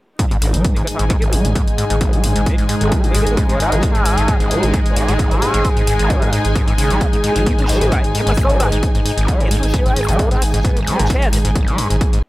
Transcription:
0.19 G#2 G#3 D#4, kick, closed hi-hat
0.31 G#2, closed hi-hat
0.42 G#1, open hi-hat
0.54 G#1 G#3 G#4, closed hi-hat
0.64 F#2, kick, closed hi-hat
0.71 G#5
0.77 G#1 G#2, closed hi-hat
0.87 open hi-hat
0.99 G#1 G#2, closed hi-hat
1.10 G#2, kick, closed hi-hat
1.22 G#1, closed hi-hat
1.33 G#1 G#3, open hi-hat
1.45 G#1 F#2, closed hi-hat
1.55 G#2, kick, closed hi-hat
1.67 G#1, closed hi-hat
1.78 G#2, open hi-hat
1.90 G#1 G#2, closed hi-hat
2.01 G#1, kick, closed hi-hat
2.13 G#3, closed hi-hat
2.24 G#1 F#2, open hi-hat
2.36 G#1 G#2, closed hi-hat
2.46 kick, closed hi-hat
2.58 G#1 G#2, closed hi-hat
2.69 G#2, open hi-hat
2.81 G#1, closed hi-hat
2.92 G#3, kick, closed hi-hat
3.04 F#2, closed hi-hat
3.14 G#1 G#2, open hi-hat
3.27 G#1, closed hi-hat
3.37 G#2, kick, closed hi-hat
3.49 G#1 G#2, closed hi-hat
3.60 G#1, open hi-hat
3.72 G#1 G#3, closed hi-hat
3.83 F#2, kick, closed hi-hat
3.95 G#2, closed hi-hat
4.05 G#1, open hi-hat
4.17 G#1 G#2, closed hi-hat
4.28 G#2, kick, closed hi-hat
4.40 G#1, closed hi-hat
4.51 G#3, open hi-hat
4.63 G#1 F#2, closed hi-hat
4.73 G#2, kick, closed hi-hat
4.86 closed hi-hat
4.96 G#1 G#2, open hi-hat
5.08 G#1 G#2, closed hi-hat
5.19 G#1, kick, closed hi-hat
5.31 G#1 G#3, closed hi-hat
5.42 F#2, open hi-hat
5.54 G#1 G#2, closed hi-hat
5.65 kick, closed hi-hat
5.77 G#2, closed hi-hat
5.87 G#1 G#2, open hi-hat
5.99 G#1, closed hi-hat
6.10 G#3, kick, closed hi-hat
6.22 G#1 F#2, closed hi-hat
6.33 G#2, open hi-hat
6.45 G#1, closed hi-hat
6.55 G#2, kick, closed hi-hat
6.67 G#2, closed hi-hat
6.78 G#1 C#3, open hi-hat
6.90 G#1 G#3, closed hi-hat
7.01 B2, kick, closed hi-hat
7.13 G#1 G#2, closed hi-hat
7.24 G#2, open hi-hat
7.36 G#1 G#2, closed hi-hat
7.46 G#2, kick, closed hi-hat
7.58 G#1, closed hi-hat
7.69 G#1 G#3, open hi-hat
7.81 G#1 F#2, closed hi-hat
7.92 G#2, kick, closed hi-hat
8.04 G#1, closed hi-hat
8.15 G#2, open hi-hat
8.27 G#1 G#2, closed hi-hat
8.37 G#1, kick, closed hi-hat
8.49 G#3, closed hi-hat
8.60 G#1 F#2, open hi-hat
8.72 G#1 G#2, closed hi-hat
8.83 kick, closed hi-hat
8.95 G#1 G#2, closed hi-hat
9.05 G#2, open hi-hat
9.17 G#1, closed hi-hat
9.28 G#3, kick, closed hi-hat
9.40 F#2, closed hi-hat
9.51 G#1 G#2, open hi-hat
9.63 G#1, closed hi-hat
9.74 G#2, kick, closed hi-hat
9.86 G#1 G#2, closed hi-hat
9.96 G#1, open hi-hat
10.08 G#1 G#3, closed hi-hat
10.19 F#2, kick, closed hi-hat
10.31 G#2, closed hi-hat
10.42 G#1, open hi-hat
10.54 G#1 G#2, closed hi-hat
10.65 G#2, kick, closed hi-hat
10.77 G#1, closed hi-hat
10.87 G#3, open hi-hat
10.99 G#1 F#2, closed hi-hat
11.10 G#2, kick, closed hi-hat
11.22 closed hi-hat
11.33 G#1 G#2, open hi-hat
11.45 G#1 G#2, closed hi-hat
11.56 G#1, kick, closed hi-hat
11.67 G#1 G#3, closed hi-hat
11.78 F#2, open hi-hat
11.90 G#1 G#2, closed hi-hat
12.01 kick, closed hi-hat
12.13 G#2, closed hi-hat

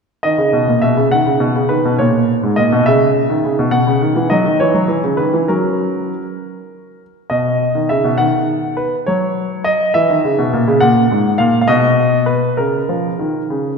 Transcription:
0.23 D#3 D#5
0.38 C#3
0.53 B2
0.68 A#2
0.82 B2 E5
0.97 C#3
1.11 D#3 F#5
1.26 C#3
1.40 B2
1.55 C#3
1.69 D#3 B4
1.85 B2
1.99 A#2 C#5
2.43 G#2
2.56 A#2 D#5
2.72 B2
2.86 C#3 E5
3.30 D#3
3.45 C#3
3.59 B2
3.71 B2 F#5
3.87 C#3
4.02 D#3
4.16 E3
4.30 F#3 D#5
4.45 D#3
4.60 E3 C#5
4.74 F#3
4.88 E3
5.03 C#3
5.17 D#3 B4
5.34 E3
5.48 F#3 C#4 F#4 A#4
7.30 B2 D#5
7.75 D#3
7.89 C#3 E5
8.04 B2
8.18 D#3 F#5
8.77 B4
9.07 F#3 C#5
9.64 D#5
9.94 E3 E5
10.10 D#3
10.25 C#3
10.39 B2
10.53 A#2
10.67 C#3
10.80 A#2 F#5
11.11 G#2
11.38 A#2 F5
11.61 F5
11.68 B2 D#5
12.26 B4
12.57 C#3 A#4
12.89 F3
13.19 D#3
13.50 C#3

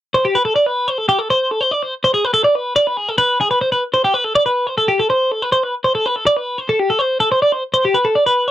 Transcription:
0.14 C5
0.25 G4
0.35 B4
0.45 A4
0.56 D5
0.66 B4
0.88 C5
0.98 A4
1.09 G4
1.19 A4
1.30 C5
1.51 A4
1.61 C5
1.71 D5
1.83 C5
2.04 C5
2.14 G#4
2.25 B4
2.34 A4
2.44 D5
2.55 B4
2.76 D5
2.87 B4
2.97 G#4
3.09 A4
3.18 B4
3.41 G#4
3.51 B4
3.61 C5
3.72 B4
3.94 C5
4.04 G4
4.14 B4
4.24 A4
4.35 D5
4.46 B4
4.67 C5
4.78 A4
4.88 G4
5.00 A4
5.10 C5
5.32 A4
5.42 B4
5.52 C5
5.64 B4
5.84 C5
5.95 A4
6.06 B4
6.16 A4
6.27 D5
6.37 B4
6.58 C5
6.69 A4
6.79 G4
6.90 A4
6.99 C5
7.20 A4
7.32 C5
7.42 D5
7.52 C5
7.74 C5
7.85 G4
7.94 B4
8.05 A4
8.15 D5
8.26 B4

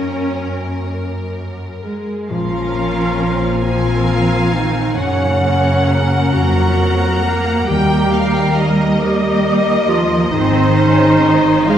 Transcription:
Already playing: F#2 C#4 A#4 C#6
0.01 A#3
0.47 C#4
0.93 A#4
1.83 G#3 G#4 A#4
2.29 A#1 A#2 F3 C#4 F4 A#4 F5
2.75 A#3
3.19 C4
3.63 F3 C4 F4 A#4 F5 G#5
4.08 A#4
4.52 D#3 D#4 F4
4.97 F#2 C#3 A#3 C#4 C#5 F#5
5.43 A#3 C#5
5.88 C#4 A#4
6.33 F2 F#3 A#3 F#4 A#5
6.80 A#4
7.23 A#3 F#4 A#4
7.67 D#2 D#3 G3 G4 A#4 G5
8.13 D#4 F5 G5
8.57 G4 D#5
9.00 G3 G4 A#4 D#5
9.46 D#5
9.88 F3 F4 A#4
10.31 G#1 G#2 D#3 C4 D#4 C5
10.78 G#3 C#4
11.23 D#4
11.68 G#3 F4 G#4 C5 F5

